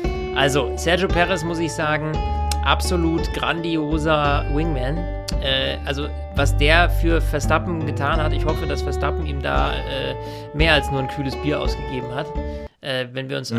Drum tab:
BD |o--o--o--o--|o--o--o--o--|o--o--o--o--|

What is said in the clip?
Also, Sergio Perez muss ich sagen, absolut grandioser Wingman äh, also was der für Verstappen getan hat, ich hoffe, dass Verstappen ihm da äh, mehr als nur ein kühles Bier ausgegeben hat. Äh, wenn wir uns mhm.